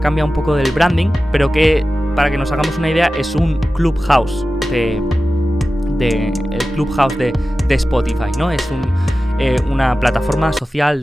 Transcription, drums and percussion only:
0, 0, Header, 1, 2, 480
1, 0, Start_track
1, 0, Tempo, 495868
1, 1590, Time_signature, 4, 2, 24, 8
1, 10249, End_track
2, 0, Start_track
2, 0, Title_t, "Drums"
2, 632, Note_on_c, 9, 38, 118
2, 729, Note_off_c, 9, 38, 0
2, 871, Note_on_c, 9, 36, 103
2, 968, Note_off_c, 9, 36, 0
2, 1109, Note_on_c, 9, 36, 97
2, 1206, Note_off_c, 9, 36, 0
2, 1591, Note_on_c, 9, 36, 116
2, 1688, Note_off_c, 9, 36, 0
2, 2552, Note_on_c, 9, 38, 117
2, 2649, Note_off_c, 9, 38, 0
2, 3271, Note_on_c, 9, 36, 102
2, 3368, Note_off_c, 9, 36, 0
2, 3510, Note_on_c, 9, 36, 110
2, 3607, Note_off_c, 9, 36, 0
2, 4471, Note_on_c, 9, 38, 117
2, 4568, Note_off_c, 9, 38, 0
2, 4948, Note_on_c, 9, 36, 97
2, 5045, Note_off_c, 9, 36, 0
2, 5430, Note_on_c, 9, 36, 111
2, 5431, Note_on_c, 9, 42, 73
2, 5527, Note_off_c, 9, 36, 0
2, 5527, Note_off_c, 9, 42, 0
2, 5910, Note_on_c, 9, 42, 68
2, 6007, Note_off_c, 9, 42, 0
2, 6150, Note_on_c, 9, 42, 75
2, 6246, Note_off_c, 9, 42, 0
2, 6391, Note_on_c, 9, 38, 115
2, 6392, Note_on_c, 9, 42, 79
2, 6488, Note_off_c, 9, 38, 0
2, 6489, Note_off_c, 9, 42, 0
2, 6870, Note_on_c, 9, 42, 64
2, 6966, Note_off_c, 9, 42, 0
2, 7111, Note_on_c, 9, 36, 95
2, 7208, Note_off_c, 9, 36, 0
2, 7350, Note_on_c, 9, 36, 110
2, 7350, Note_on_c, 9, 42, 74
2, 7447, Note_off_c, 9, 36, 0
2, 7447, Note_off_c, 9, 42, 0
2, 7830, Note_on_c, 9, 42, 62
2, 7927, Note_off_c, 9, 42, 0
2, 8070, Note_on_c, 9, 42, 74
2, 8166, Note_off_c, 9, 42, 0
2, 8312, Note_on_c, 9, 38, 108
2, 8312, Note_on_c, 9, 42, 77
2, 8409, Note_off_c, 9, 38, 0
2, 8409, Note_off_c, 9, 42, 0
2, 8551, Note_on_c, 9, 36, 103
2, 8648, Note_off_c, 9, 36, 0
2, 8788, Note_on_c, 9, 36, 96
2, 8790, Note_on_c, 9, 42, 61
2, 8885, Note_off_c, 9, 36, 0
2, 8887, Note_off_c, 9, 42, 0
2, 9270, Note_on_c, 9, 36, 114
2, 9270, Note_on_c, 9, 42, 75
2, 9367, Note_off_c, 9, 36, 0
2, 9367, Note_off_c, 9, 42, 0
2, 9750, Note_on_c, 9, 42, 67
2, 9847, Note_off_c, 9, 42, 0
2, 9990, Note_on_c, 9, 42, 75
2, 10087, Note_off_c, 9, 42, 0
2, 10249, End_track
0, 0, End_of_file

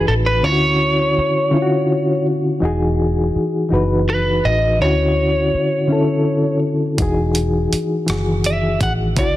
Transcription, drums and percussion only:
0, 0, Header, 1, 2, 480
1, 0, Start_track
1, 0, Key_signature, 4, "major"
1, 0, Tempo, 727273
1, 287, Time_signature, 6, 3, 24, 8
1, 6183, End_track
2, 0, Start_track
2, 0, Title_t, "Drums"
2, 4608, Note_on_c, 9, 42, 64
2, 4609, Note_on_c, 9, 36, 97
2, 4674, Note_off_c, 9, 42, 0
2, 4675, Note_off_c, 9, 36, 0
2, 4850, Note_on_c, 9, 42, 42
2, 4916, Note_off_c, 9, 42, 0
2, 5099, Note_on_c, 9, 42, 46
2, 5165, Note_off_c, 9, 42, 0
2, 5332, Note_on_c, 9, 42, 67
2, 5345, Note_on_c, 9, 37, 92
2, 5398, Note_off_c, 9, 42, 0
2, 5411, Note_off_c, 9, 37, 0
2, 5572, Note_on_c, 9, 42, 51
2, 5638, Note_off_c, 9, 42, 0
2, 5812, Note_on_c, 9, 36, 73
2, 5813, Note_on_c, 9, 42, 43
2, 5878, Note_off_c, 9, 36, 0
2, 5879, Note_off_c, 9, 42, 0
2, 6049, Note_on_c, 9, 42, 65
2, 6050, Note_on_c, 9, 36, 101
2, 6115, Note_off_c, 9, 42, 0
2, 6116, Note_off_c, 9, 36, 0
2, 6183, End_track
0, 0, End_of_file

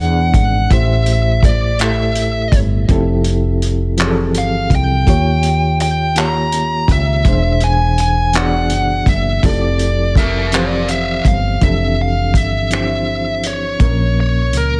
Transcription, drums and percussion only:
0, 0, Header, 1, 2, 480
1, 0, Start_track
1, 0, Key_signature, -1, "major"
1, 0, Tempo, 727273
1, 466, Time_signature, 6, 3, 24, 8
1, 9765, End_track
2, 0, Start_track
2, 0, Title_t, "Drums"
2, 222, Note_on_c, 9, 36, 82
2, 225, Note_on_c, 9, 42, 57
2, 288, Note_off_c, 9, 36, 0
2, 291, Note_off_c, 9, 42, 0
2, 466, Note_on_c, 9, 36, 112
2, 466, Note_on_c, 9, 42, 64
2, 532, Note_off_c, 9, 36, 0
2, 532, Note_off_c, 9, 42, 0
2, 701, Note_on_c, 9, 42, 48
2, 767, Note_off_c, 9, 42, 0
2, 941, Note_on_c, 9, 36, 82
2, 948, Note_on_c, 9, 42, 50
2, 1007, Note_off_c, 9, 36, 0
2, 1014, Note_off_c, 9, 42, 0
2, 1182, Note_on_c, 9, 42, 56
2, 1200, Note_on_c, 9, 39, 94
2, 1248, Note_off_c, 9, 42, 0
2, 1266, Note_off_c, 9, 39, 0
2, 1422, Note_on_c, 9, 42, 59
2, 1488, Note_off_c, 9, 42, 0
2, 1662, Note_on_c, 9, 36, 90
2, 1666, Note_on_c, 9, 42, 58
2, 1728, Note_off_c, 9, 36, 0
2, 1732, Note_off_c, 9, 42, 0
2, 1905, Note_on_c, 9, 36, 111
2, 1907, Note_on_c, 9, 42, 70
2, 1971, Note_off_c, 9, 36, 0
2, 1973, Note_off_c, 9, 42, 0
2, 2141, Note_on_c, 9, 42, 51
2, 2207, Note_off_c, 9, 42, 0
2, 2391, Note_on_c, 9, 42, 50
2, 2457, Note_off_c, 9, 42, 0
2, 2625, Note_on_c, 9, 42, 57
2, 2643, Note_on_c, 9, 39, 94
2, 2691, Note_off_c, 9, 42, 0
2, 2709, Note_off_c, 9, 39, 0
2, 2868, Note_on_c, 9, 42, 52
2, 2934, Note_off_c, 9, 42, 0
2, 3103, Note_on_c, 9, 36, 89
2, 3108, Note_on_c, 9, 42, 54
2, 3169, Note_off_c, 9, 36, 0
2, 3174, Note_off_c, 9, 42, 0
2, 3345, Note_on_c, 9, 36, 112
2, 3349, Note_on_c, 9, 42, 64
2, 3411, Note_off_c, 9, 36, 0
2, 3415, Note_off_c, 9, 42, 0
2, 3584, Note_on_c, 9, 42, 52
2, 3650, Note_off_c, 9, 42, 0
2, 3830, Note_on_c, 9, 42, 55
2, 3896, Note_off_c, 9, 42, 0
2, 4065, Note_on_c, 9, 42, 60
2, 4083, Note_on_c, 9, 39, 91
2, 4131, Note_off_c, 9, 42, 0
2, 4149, Note_off_c, 9, 39, 0
2, 4306, Note_on_c, 9, 42, 54
2, 4372, Note_off_c, 9, 42, 0
2, 4541, Note_on_c, 9, 36, 90
2, 4548, Note_on_c, 9, 42, 56
2, 4607, Note_off_c, 9, 36, 0
2, 4614, Note_off_c, 9, 42, 0
2, 4783, Note_on_c, 9, 36, 111
2, 4784, Note_on_c, 9, 42, 70
2, 4849, Note_off_c, 9, 36, 0
2, 4850, Note_off_c, 9, 42, 0
2, 5020, Note_on_c, 9, 42, 48
2, 5086, Note_off_c, 9, 42, 0
2, 5267, Note_on_c, 9, 42, 53
2, 5333, Note_off_c, 9, 42, 0
2, 5500, Note_on_c, 9, 42, 55
2, 5518, Note_on_c, 9, 39, 88
2, 5566, Note_off_c, 9, 42, 0
2, 5584, Note_off_c, 9, 39, 0
2, 5741, Note_on_c, 9, 42, 55
2, 5807, Note_off_c, 9, 42, 0
2, 5981, Note_on_c, 9, 36, 87
2, 5984, Note_on_c, 9, 42, 57
2, 6047, Note_off_c, 9, 36, 0
2, 6050, Note_off_c, 9, 42, 0
2, 6224, Note_on_c, 9, 36, 113
2, 6227, Note_on_c, 9, 42, 65
2, 6290, Note_off_c, 9, 36, 0
2, 6293, Note_off_c, 9, 42, 0
2, 6464, Note_on_c, 9, 42, 49
2, 6530, Note_off_c, 9, 42, 0
2, 6702, Note_on_c, 9, 36, 90
2, 6710, Note_on_c, 9, 42, 56
2, 6768, Note_off_c, 9, 36, 0
2, 6776, Note_off_c, 9, 42, 0
2, 6944, Note_on_c, 9, 42, 53
2, 6962, Note_on_c, 9, 39, 90
2, 7010, Note_off_c, 9, 42, 0
2, 7028, Note_off_c, 9, 39, 0
2, 7185, Note_on_c, 9, 42, 56
2, 7251, Note_off_c, 9, 42, 0
2, 7423, Note_on_c, 9, 36, 90
2, 7427, Note_on_c, 9, 42, 63
2, 7489, Note_off_c, 9, 36, 0
2, 7493, Note_off_c, 9, 42, 0
2, 7666, Note_on_c, 9, 36, 96
2, 7666, Note_on_c, 9, 42, 57
2, 7732, Note_off_c, 9, 36, 0
2, 7732, Note_off_c, 9, 42, 0
2, 8144, Note_on_c, 9, 36, 78
2, 8151, Note_on_c, 9, 42, 65
2, 8210, Note_off_c, 9, 36, 0
2, 8217, Note_off_c, 9, 42, 0
2, 8387, Note_on_c, 9, 42, 52
2, 8405, Note_on_c, 9, 26, 80
2, 8453, Note_off_c, 9, 42, 0
2, 8471, Note_off_c, 9, 26, 0
2, 8867, Note_on_c, 9, 42, 72
2, 8933, Note_off_c, 9, 42, 0
2, 9107, Note_on_c, 9, 36, 107
2, 9108, Note_on_c, 9, 42, 58
2, 9173, Note_off_c, 9, 36, 0
2, 9174, Note_off_c, 9, 42, 0
2, 9591, Note_on_c, 9, 42, 60
2, 9657, Note_off_c, 9, 42, 0
2, 9765, End_track
0, 0, End_of_file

